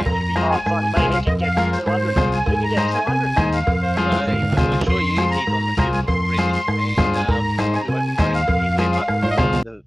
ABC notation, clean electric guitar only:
X:1
M:4/4
L:1/8
Q:1/4=199
K:Fm
V:1 name="Clean electric guitar"
z2 [FAc] z3 [FAc] z | z2 [FAB] z3 [FAc] z | z2 [EAc] z3 [EAc] z | z2 [FAc] z3 [FAc] z |
z2 [FAc] z3 [FAc] z | z2 [FAc] z3 [FAc] z | z2 [EAc] z3 [EAc] z | z2 [FAc] z3 [FAc] z |]